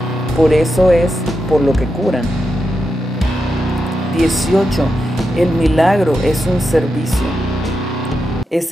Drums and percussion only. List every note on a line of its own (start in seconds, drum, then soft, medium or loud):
0.28 crash medium
1.26 snare loud
1.26 crash medium
1.75 kick loud
2.01 snare soft
2.23 crash medium
3.21 kick loud
3.21 crash medium
4.19 crash medium
5.17 snare loud
5.17 crash medium
5.66 kick loud
6.14 crash medium
7.13 kick loud
7.13 snare medium
7.64 snare medium
8.11 high tom medium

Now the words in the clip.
Por eso es por lo que curan. 18. El milagro es un servicio. Es